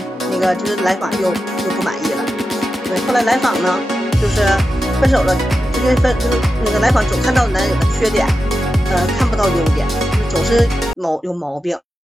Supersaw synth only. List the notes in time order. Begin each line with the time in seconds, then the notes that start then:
Already playing: B3 C#4 D#4 F#4 C#5
0.20 B3 C#4 D#4 F#4 C#5
0.43 A#3 C#4 F#4 G#4 C#5
0.78 A#3 C#4 F#4 G#4 C#5
0.89 A#3 C#4 F#4 G#4 C#5
1.13 A#3 C#4 F#4 G#4 C#5
1.36 A#3 C#4 F#4 G#4 C#5
1.47 A#3 C#4 F#4 G#4 C#5
1.70 A#3 C#4 F#4 G#4 A#4
1.82 A#3 C#4 F#4 G#4 C#5
2.05 A#3 C#4 F#4 G#4 C#5
2.28 A#3 C#4 F#4 G#4 C#5
2.63 A#3 C#4 F#4 G#4 C#5
2.74 A#3 C#4 F#4 G#4 C#5
2.97 A#3 C#4 F#4 G#4 C#5
3.20 A#3 C#4 F#4 G#4 C#5
3.32 A#3 C#4 F#4 G#4 C#5
3.55 A#3 C#4 F#4 G#4 A#4
3.66 A#3 C#4 F#4 G#4 C#5
3.89 A#3 C#4 F#4 G#4 C#5
4.12 B3 C#4 D#4 F#4 C#5
4.47 B3 C#4 D#4 F#4 C#5
4.59 C#5
4.82 B3 C#4 D#4 F#4 C#5
5.05 B3 C#4 D#4 F#4 C#5
5.16 B3 C#4 D#4 F#4 C#5
5.39 B3 C#4 D#4 F#4 B4
5.51 B3 C#4 D#4 F#4 C#5
5.74 B3 C#4 D#4 F#4 C#5
5.97 B3 C#4 D#4 F#4 C#5
6.32 B3 C#4 D#4 F#4 C#5
6.43 B3 C#4 D#4 F#4 C#5
6.66 B3 C#4 D#4 F#4 C#5
6.90 B3 C#4 D#4 F#4 C#5
7.01 B3 C#4 D#4 F#4 C#5
7.24 B3 C#4 D#4 F#4 B4
7.36 B3 C#4 D#4 F#4 C#5
7.59 B3 C#4 D#4 F#4 C#5
7.82 A#3 C#4 F#4 G#4 C#5
8.16 A#3 C#4 F#4 G#4 C#5
8.28 A#3 C#4 G#4 C#5
8.51 A#3 C#4 F#4 G#4 C#5
8.74 A#3 C#4 F#4 G#4 C#5
8.86 A#3 C#4 F#4 G#4 C#5
9.09 A#3 C#4 F#4 G#4 A#4
9.20 A#3 C#4 F#4 G#4 C#5
9.43 A#3 C#4 F#4 G#4 C#5
9.66 A#3 C#4 F#4 G#4 C#5
10.01 A#3 C#4 F#4 G#4 C#5
10.13 A#3 C#4 F#4 G#4 C#5
10.36 A#3 C#4 F#4 G#4 C#5
10.59 A#3 C#4 F#4 G#4 C#5
10.70 A#3 C#4 F#4 G#4 C#5
10.82 A#3 C#4 F#4 G#4 A#4